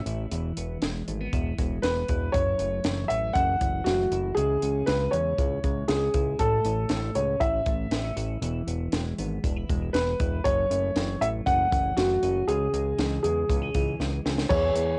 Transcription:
Already playing: clean electric guitar A2 A3 C#4
0.06 analog synth bass A1, clean electric guitar E4, closed hi-hat
0.31 analog synth bass E1, clean electric guitar E3 E4, closed hi-hat
0.57 analog synth bass E1, clean electric guitar B3, closed hi-hat
0.82 analog synth bass E1, clean electric guitar G#3, snare, closed hi-hat
1.07 analog synth bass G#1, clean electric guitar A3, closed hi-hat
1.21 clean electric guitar B3
1.33 analog synth bass E1, clean electric guitar E4, kick, closed hi-hat
1.58 analog synth bass E1, clean electric guitar G#3, kick, closed hi-hat
1.82 analog synth bass E1, clean electric guitar B3, upright piano B4, snare, closed hi-hat
2.08 analog synth bass E1, clean electric guitar E4, kick, closed hi-hat
2.32 analog synth bass F#1, clean electric guitar F#2 E4, upright piano C#5, kick, closed hi-hat
2.59 analog synth bass F#1, clean electric guitar A3, closed hi-hat
2.84 analog synth bass F#1, clean electric guitar E3, snare, closed hi-hat
3.08 analog synth bass A1, clean electric guitar A3, upright piano E5, closed hi-hat
3.33 analog synth bass F#1, clean electric guitar E4, upright piano F#5, kick, closed hi-hat
3.61 analog synth bass F#1, clean electric guitar E3, kick, closed hi-hat
3.84 analog synth bass F#1, clean electric guitar A3, upright piano F#4, snare, closed hi-hat
4.12 analog synth bass F#1, clean electric guitar E4, closed hi-hat
4.35 analog synth bass C#2, clean electric guitar C#3 E4, upright piano G#4, closed hi-hat
4.62 analog synth bass C#2, clean electric guitar C#4, closed hi-hat
4.86 analog synth bass C#2, clean electric guitar G#3, upright piano B4, snare, closed hi-hat
5.11 analog synth bass E2, clean electric guitar C#4, upright piano C#5, closed hi-hat
5.38 analog synth bass C#2, clean electric guitar E4, kick, closed hi-hat
5.64 analog synth bass C#2, clean electric guitar G#3, kick, closed hi-hat
5.88 analog synth bass C#2, clean electric guitar C#4, upright piano G#4, snare, closed hi-hat
6.14 analog synth bass C#2, clean electric guitar E4, kick, closed hi-hat
6.39 analog synth bass A1, clean electric guitar A2 E4, upright piano A4, kick, closed hi-hat
6.65 analog synth bass A1, clean electric guitar C#4, closed hi-hat
6.89 analog synth bass A1, clean electric guitar A3, snare, closed hi-hat
7.15 analog synth bass C#2, clean electric guitar C#4, upright piano C#5, closed hi-hat
7.40 analog synth bass A1, clean electric guitar E4, upright piano E5, kick, closed hi-hat
7.66 analog synth bass A1, clean electric guitar A3, kick, closed hi-hat
7.91 analog synth bass A1, clean electric guitar B3, snare, closed hi-hat
8.04 clean electric guitar C#4
8.17 analog synth bass A1, clean electric guitar E4, closed hi-hat
8.42 analog synth bass E1, clean electric guitar E3 E4, closed hi-hat
8.67 analog synth bass E1, clean electric guitar B3, closed hi-hat
8.92 analog synth bass E1, clean electric guitar G#3, snare, closed hi-hat
9.18 analog synth bass G#1, clean electric guitar B3, closed hi-hat
9.44 analog synth bass E1, clean electric guitar D4, kick, closed hi-hat
9.56 clean electric guitar E4
9.69 analog synth bass E1, clean electric guitar G#3, kick, closed hi-hat
9.93 analog synth bass E1, clean electric guitar B3, upright piano B4, snare, closed hi-hat
10.20 analog synth bass E1, clean electric guitar E4, kick, closed hi-hat
10.44 analog synth bass F#1, clean electric guitar F#2 C#4, upright piano C#5, kick, closed hi-hat
10.71 analog synth bass F#1, clean electric guitar A3, closed hi-hat
10.96 analog synth bass F#1, clean electric guitar E3, snare, closed hi-hat
11.21 analog synth bass A1, clean electric guitar A3, upright piano E5, closed hi-hat
11.46 analog synth bass F#1, clean electric guitar C#4, upright piano F#5, kick, closed hi-hat
11.71 analog synth bass F#1, clean electric guitar E3, kick, closed hi-hat
11.97 analog synth bass F#1, clean electric guitar A3, upright piano F#4, snare, closed hi-hat
12.23 analog synth bass F#1, clean electric guitar C#4, closed hi-hat
12.48 analog synth bass C#2, clean electric guitar C#3 C#4, upright piano G#4, closed hi-hat
12.73 analog synth bass C#2, clean electric guitar G#3, closed hi-hat
12.98 analog synth bass C#2, clean electric guitar E3, snare, closed hi-hat
13.23 analog synth bass E2, clean electric guitar G#3, upright piano G#4, closed hi-hat
13.49 analog synth bass C#2, clean electric guitar B3, kick, closed hi-hat
13.62 clean electric guitar C#4
13.74 analog synth bass C#2, clean electric guitar E3, kick, closed hi-hat
14.00 analog synth bass C#2, clean electric guitar G#3, snare
14.25 analog synth bass C#2, clean electric guitar C#4, snare
14.38 snare
14.49 analog synth bass E2, steel-string acoustic guitar E3 F#3 B3 E4 G#4, clean electric guitar E3, upright piano C#5, kick, crash
14.75 analog synth bass E2, steel-string acoustic guitar B3 E4 G#4, clean electric guitar E4, closed hi-hat

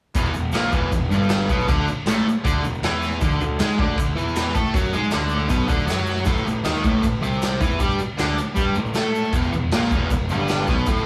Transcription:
0.14 picked electric bass E1, distorted electric guitar E2 E3, kick, crash, shaker
0.34 picked electric bass E1, distorted electric guitar E2, shaker
0.52 picked electric bass A#1, distorted electric guitar A#2 A#3, snare, crash, shaker
0.62 shaker
0.71 picked electric bass E1, distorted electric guitar E2 E3, kick, shaker
0.92 picked electric bass E1, distorted electric guitar E2, kick, crash, shaker
1.09 picked electric bass G1, distorted electric guitar G2 G3, shaker
1.22 shaker
1.29 snare, crash, shaker
1.49 picked electric bass B1, distorted electric guitar B2 B3, kick, shaker
1.60 shaker
1.68 picked electric bass D2, distorted electric guitar D3 D4, kick, crash, shaker
1.87 muted picked electric bass stroke, muted distorted electric guitar stroke, shaker
2.06 picked electric bass A1, distorted electric guitar A2 A3, snare, crash, shaker
2.25 muted picked electric bass stroke, muted distorted electric guitar stroke, shaker
2.44 picked electric bass D2, distorted electric guitar D3 D4, kick, crash, shaker
2.62 picked electric bass E1, distorted electric guitar E2, shaker
2.74 shaker
2.82 picked electric bass E2, distorted electric guitar E3 E4, snare, crash, shaker
3.02 snare, shaker
3.21 picked electric bass D2, distorted electric guitar D3 D4, kick, crash, shaker
3.41 picked electric bass D2, distorted electric guitar D3, shaker
3.59 picked electric bass G#2, distorted electric guitar G#3 G#4, snare, crash, shaker
3.71 shaker
3.78 picked electric bass D2, distorted electric guitar D3 D4, kick
3.97 picked electric bass D2, distorted electric guitar D3, kick, crash, shaker
4.16 picked electric bass E2, distorted electric guitar E3 E4, shaker
4.28 shaker
4.36 snare, crash, shaker
4.54 picked electric bass A2, distorted electric guitar A3 A4, kick, shaker
4.66 shaker
4.74 picked electric bass F#2, distorted electric guitar F#3 F#4, kick, crash, shaker
4.92 picked electric bass G#2, distorted electric guitar G#3 G#4, shaker
5.03 shaker
5.11 picked electric bass D2, distorted electric guitar D3 D4, snare, crash, shaker
5.21 shaker
5.29 shaker
5.39 shaker
5.49 picked electric bass B1, distorted electric guitar B2 B3, kick, crash, shaker
5.68 picked electric bass D2, distorted electric guitar D3 D4, kick, shaker
5.86 picked electric bass F#2, distorted electric guitar F#3 F#4, snare, crash, shaker
5.98 shaker
6.06 snare, shaker
6.17 shaker
6.25 picked electric bass A1, distorted electric guitar A2 A3, kick, crash, shaker
6.37 shaker
6.45 picked electric bass A1, distorted electric guitar A2, shaker
6.64 picked electric bass D#2, distorted electric guitar D#3 D#4, snare, crash, shaker
6.75 snare, shaker
6.84 picked electric bass A1, distorted electric guitar A2 A3, kick, shaker
7.03 picked electric bass A1, distorted electric guitar A2, kick, crash, shaker
7.22 picked electric bass C2, distorted electric guitar C3 C4, shaker
7.42 snare, crash, shaker
7.61 picked electric bass E2, distorted electric guitar E3 E4, kick, shaker
7.71 shaker
7.79 picked electric bass G2, distorted electric guitar G3 G4, kick, crash, shaker
7.91 shaker
7.99 muted distorted electric guitar stroke, muted picked electric bass stroke, shaker
8.18 picked electric bass D2, distorted electric guitar D3 D4, snare, crash, shaker
8.29 shaker
8.38 muted distorted electric guitar stroke, muted picked electric bass stroke, shaker
8.55 picked electric bass G2, distorted electric guitar G3 G4, kick, crash, shaker
8.75 picked electric bass A1, distorted electric guitar A2, shaker
8.86 shaker
8.94 picked electric bass A2, distorted electric guitar A3 A4, snare, crash, shaker
9.15 shaker
9.24 shaker
9.32 picked electric bass E1, distorted electric guitar E2 E3, kick, crash, shaker
9.53 picked electric bass E1, distorted electric guitar E2, shaker
9.71 picked electric bass A#1, distorted electric guitar A#2 A#3, snare, crash, shaker
9.91 picked electric bass E1, distorted electric guitar E2 E3, kick, shaker
10.10 picked electric bass E1, distorted electric guitar E2, kick, crash, shaker
10.29 picked electric bass G1, distorted electric guitar G2 G3, shaker
10.39 shaker
10.48 snare, crash, shaker
10.67 picked electric bass B1, distorted electric guitar B2 B3, kick, snare, shaker
10.78 shaker
10.86 picked electric bass A1, distorted electric guitar A2 A3, kick, crash, shaker

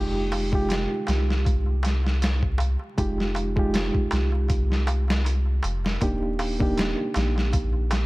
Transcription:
Already playing: sub bass F1, reed electric piano G#3 D#4 F4 G4
0.14 darbuka tek
0.32 open hi-hat, darbuka tek
0.52 reed electric piano G#3 D#4 F4 G4, kick, darbuka tek
0.69 snare, closed hi-hat, darbuka tek
0.90 darbuka tek
1.07 sub bass C2, snare, closed hi-hat, darbuka tek
1.29 snare, darbuka tek
1.45 kick, closed hi-hat, darbuka tek
1.66 darbuka tek
1.83 snare, closed hi-hat, darbuka tek
2.04 snare, darbuka tek
2.22 snare, closed hi-hat, darbuka tek
2.42 kick, darbuka tek
2.58 closed hi-hat, darbuka tek
2.79 darbuka tek
2.98 sub bass F1, reed electric piano G#3 D#4 F4 G4, kick, closed hi-hat, darbuka tek
3.18 snare, darbuka tek
3.35 closed hi-hat, darbuka tek
3.56 reed electric piano G#3 D#4 F4 G4, kick, darbuka tek
3.74 snare, closed hi-hat, darbuka tek
3.93 kick, darbuka tek
4.11 sub bass C2, snare, closed hi-hat, darbuka tek
4.32 darbuka tek
4.48 kick, closed hi-hat, darbuka tek
4.70 snare, darbuka tek
4.87 closed hi-hat, darbuka tek
5.08 snare, darbuka tek
5.25 closed hi-hat, darbuka tek
5.45 darbuka tek
5.63 sub bass F1, closed hi-hat, darbuka tek
5.85 snare, darbuka tek
6.01 sub bass D#1, reed electric piano A#3 D4 D#4 G4, kick, closed hi-hat, darbuka tek
6.23 darbuka tek
6.39 open hi-hat, darbuka tek
6.59 reed electric piano A#3 D4 D#4 G4, kick, darbuka tek
6.77 snare, closed hi-hat, darbuka tek
6.97 darbuka tek
7.14 sub bass A#1, snare, closed hi-hat, darbuka tek
7.36 snare, darbuka tek
7.53 kick, closed hi-hat, darbuka tek
7.73 darbuka tek
7.91 snare, closed hi-hat, darbuka tek

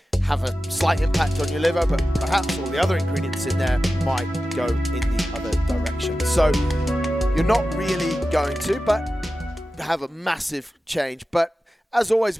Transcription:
0.13 fm bass F#2, ambient pad E3 A3 C#4 F#4, synth texture E4 E5, kick, closed hi-hat
0.47 closed hi-hat
0.64 closed hi-hat
0.81 fm bass F#2, finger snap, closed hi-hat
0.97 kick, closed hi-hat
1.14 fm bass F#2, finger snap, kick, snare, closed hi-hat
1.19 closed hi-hat
1.23 closed hi-hat
1.27 closed hi-hat
1.31 closed hi-hat
1.35 closed hi-hat
1.40 closed hi-hat
1.44 closed hi-hat
1.48 closed hi-hat
1.65 finger snap, closed hi-hat
1.82 kick, closed hi-hat
1.90 low conga
1.99 fm bass C#2, finger snap, closed hi-hat
2.15 closed hi-hat
2.21 closed hi-hat
2.27 closed hi-hat
2.32 closed hi-hat
2.38 closed hi-hat
2.43 closed hi-hat
2.49 finger snap, snare, closed hi-hat, low conga
2.66 closed hi-hat
2.83 fm bass F#2, ambient pad E4, finger snap, closed hi-hat
3.00 closed hi-hat
3.17 closed hi-hat, low conga
3.33 finger snap
3.50 fm bass F#2, closed hi-hat
3.67 finger snap, kick, closed hi-hat
3.84 fm bass F#2, snare, closed hi-hat
4.01 closed hi-hat, low conga
4.18 finger snap, closed hi-hat
4.35 closed hi-hat, low conga
4.51 finger snap, closed hi-hat
4.68 fm bass C#2, closed hi-hat
4.85 closed hi-hat
5.02 finger snap, kick, closed hi-hat
5.19 snare, closed hi-hat
5.36 finger snap, closed hi-hat
5.53 fm bass D2, ambient pad D3 A3 B3 F#4, kick, closed hi-hat
5.69 synth pluck B3, closed hi-hat
5.86 finger snap, closed hi-hat
6.03 synth pluck F#4, closed hi-hat
6.20 fm bass D2, soft synth lead B4, finger snap, closed hi-hat
6.37 kick, closed hi-hat
6.54 fm bass D2, synth pluck D4, kick, snare, closed hi-hat
6.71 finger snap, closed hi-hat
6.87 synth pluck B3, soft synth lead C#5, closed hi-hat
7.04 finger snap, closed hi-hat
7.21 synth pluck F#4, kick, closed hi-hat
7.38 fm bass A1, closed hi-hat, low conga
7.42 low conga
7.46 low conga
7.51 low conga
7.55 soft synth lead C#5, finger snap, closed hi-hat, low conga
7.59 low conga
7.63 low conga
7.67 low conga
7.72 synth pluck D4, closed hi-hat
7.89 snare, closed hi-hat, low conga
7.94 closed hi-hat
8.00 snare, closed hi-hat
8.05 synth pluck B3, closed hi-hat
8.11 snare
8.22 fm bass D2, soft synth lead D5, closed hi-hat
8.33 closed hi-hat
8.39 synth pluck F#4, finger snap, closed hi-hat
8.43 finger snap, closed hi-hat
8.47 finger snap, closed hi-hat
8.52 finger snap
8.56 finger snap, closed hi-hat
8.60 finger snap, closed hi-hat
8.64 finger snap
8.69 finger snap
8.73 finger snap, closed hi-hat
8.90 fm bass D2, synth pluck D4, soft synth lead F#5, closed hi-hat
9.06 kick, closed hi-hat
9.23 fm bass D2, synth pluck B3, finger snap, snare, closed hi-hat
9.40 kick, closed hi-hat, low conga
9.57 synth pluck F#4, finger snap, closed hi-hat
9.74 closed hi-hat, low conga
9.91 synth pluck B3, closed hi-hat
9.99 finger snap
10.08 synth pluck B3, closed hi-hat
10.24 closed hi-hat
10.41 synth pluck B3, kick, closed hi-hat
10.50 finger snap
10.58 synth pluck B4, closed hi-hat
10.75 fm bass D2, synth pluck B3, closed hi-hat

